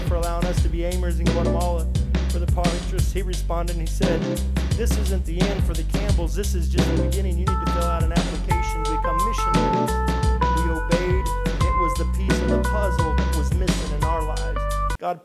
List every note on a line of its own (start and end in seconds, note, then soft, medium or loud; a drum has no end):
0.07 0.89 F#1 loud
0.07 kick medium
0.23 closed hi-hat medium
0.23 shaker medium
0.40 snare medium
0.40 shaker soft
0.57 kick loud
0.57 closed hi-hat medium
0.57 shaker soft
0.91 1.92 B1 medium
0.91 closed hi-hat medium
0.91 shaker medium
1.10 shaker soft
1.25 1.40 B2 medium
1.25 1.40 A3 medium
1.25 1.41 D4 medium
1.25 1.42 B4 loud
1.25 snare loud
1.25 closed hi-hat medium
1.25 shaker soft
1.43 1.55 B2 medium
1.43 1.55 A3 medium
1.43 1.56 D4 medium
1.43 1.57 D5 medium
1.43 closed hi-hat soft
1.61 closed hi-hat medium
1.61 shaker medium
1.79 shaker medium
1.95 2.45 C2 medium
1.95 kick medium
1.95 closed hi-hat medium
1.95 shaker soft
2.15 snare soft
2.30 closed hi-hat medium
2.30 shaker medium
2.48 2.79 G1 medium
2.48 kick medium
2.48 shaker medium
2.64 snare loud
2.64 open hi-hat medium
2.64 shaker soft
2.83 4.17 G1 loud
2.83 closed hi-hat soft
2.98 kick medium
2.98 closed hi-hat medium
2.98 shaker medium
3.17 shaker medium
3.33 closed hi-hat medium
3.33 shaker soft
3.68 closed hi-hat medium
3.68 shaker medium
3.86 closed hi-hat soft
3.86 shaker soft
4.01 4.16 C3 medium
4.01 4.16 G3 medium
4.01 4.17 D4 medium
4.01 4.17 E4 medium
4.01 4.17 B4 loud
4.01 snare loud
4.01 closed hi-hat medium
4.01 shaker soft
4.19 4.31 C3 medium
4.19 4.31 G3 medium
4.19 4.32 D4 medium
4.19 4.32 E4 medium
4.19 4.33 C5 medium
4.19 snare soft
4.36 4.68 C2 medium
4.36 closed hi-hat medium
4.36 shaker medium
4.56 snare soft
4.56 shaker medium
4.71 5.21 C2 loud
4.71 kick loud
4.71 closed hi-hat medium
4.71 shaker soft
4.91 snare soft
5.06 closed hi-hat medium
5.06 shaker medium
5.24 5.54 G1 medium
5.24 shaker soft
5.40 snare loud
5.40 closed hi-hat medium
5.40 shaker soft
5.59 6.41 G1 loud
5.59 kick medium
5.75 closed hi-hat medium
5.75 shaker medium
5.92 snare medium
5.92 shaker medium
6.08 kick loud
6.08 closed hi-hat medium
6.08 shaker soft
6.44 7.44 C2 medium
6.44 closed hi-hat medium
6.44 shaker medium
6.62 shaker soft
6.77 6.92 C3 medium
6.77 6.92 G3 medium
6.77 6.92 D4 medium
6.77 6.93 E4 medium
6.77 6.93 B4 loud
6.77 snare loud
6.77 closed hi-hat medium
6.77 shaker soft
6.95 7.07 C3 medium
6.95 7.07 G3 medium
6.95 7.07 D4 medium
6.95 7.08 E4 medium
6.95 7.09 C5 medium
6.95 closed hi-hat soft
7.12 closed hi-hat medium
7.12 shaker medium
7.31 shaker medium
7.47 7.97 B1 medium
7.47 7.95 A4 loud
7.47 kick medium
7.47 closed hi-hat medium
7.47 shaker soft
7.67 snare medium
7.81 closed hi-hat medium
7.81 shaker medium
8.00 8.30 F#1 medium
8.00 kick medium
8.00 shaker soft
8.16 snare loud
8.16 open hi-hat medium
8.16 shaker soft
8.35 9.69 F#1 loud
8.35 closed hi-hat soft
8.50 8.98 A4 medium
8.50 kick medium
8.50 closed hi-hat medium
8.50 shaker medium
8.69 shaker medium
8.85 closed hi-hat medium
8.85 shaker soft
9.04 9.35 C5 medium
9.19 closed hi-hat medium
9.19 shaker medium
9.38 9.84 A4 medium
9.38 closed hi-hat soft
9.38 shaker medium
9.52 9.67 B2 medium
9.52 9.68 A3 medium
9.52 9.69 D4 medium
9.52 9.69 B4 loud
9.52 snare loud
9.52 closed hi-hat medium
9.52 shaker soft
9.71 9.83 B2 medium
9.71 9.83 A3 medium
9.71 9.84 D4 medium
9.71 9.85 D5 medium
9.71 snare soft
9.87 10.19 B1 medium
9.87 10.36 A4 medium
9.87 closed hi-hat medium
9.87 shaker medium
10.07 snare medium
10.07 shaker medium
10.23 10.73 B1 loud
10.23 kick loud
10.23 closed hi-hat medium
10.23 shaker soft
10.41 10.87 B4 medium
10.41 snare soft
10.57 closed hi-hat medium
10.57 shaker medium
10.75 11.06 F#1 medium
10.75 shaker soft
10.91 11.55 B4 medium
10.91 snare loud
10.91 closed hi-hat medium
10.91 shaker soft
11.10 11.92 F#1 loud
11.10 kick medium
11.26 closed hi-hat medium
11.26 shaker medium
11.45 snare soft
11.45 shaker soft
11.60 11.92 C5 medium
11.60 kick loud
11.60 closed hi-hat medium
11.60 shaker soft
11.95 12.96 B1 medium
11.95 closed hi-hat medium
11.95 shaker medium
12.14 shaker soft
12.28 12.43 B2 medium
12.28 12.44 A3 medium
12.28 12.45 D4 medium
12.28 12.61 B4 medium
12.28 12.45 B4 loud
12.28 snare loud
12.28 closed hi-hat medium
12.28 shaker soft
12.47 12.58 B2 medium
12.47 12.59 A3 medium
12.47 12.60 D4 medium
12.47 12.60 D5 medium
12.47 closed hi-hat soft
12.64 12.96 B4 medium
12.64 closed hi-hat medium
12.64 shaker medium
12.83 shaker medium
12.98 13.48 C2 loud
12.98 13.47 B4 medium
12.98 kick loud
12.98 closed hi-hat medium
12.98 shaker soft
13.18 snare medium
13.33 closed hi-hat medium
13.33 shaker medium
13.51 13.82 G1 medium
13.51 kick medium
13.51 shaker soft
13.67 snare loud
13.67 open hi-hat medium
13.67 shaker soft
13.86 14.95 G1 loud
13.86 closed hi-hat soft
14.01 14.50 B4 medium
14.01 kick medium
14.01 closed hi-hat medium
14.01 shaker medium
14.20 shaker soft
14.36 closed hi-hat medium
14.36 shaker soft
14.56 14.87 D5 medium
14.70 closed hi-hat medium
14.70 shaker medium
14.90 14.95 B4 loud
14.90 closed hi-hat soft
14.90 shaker medium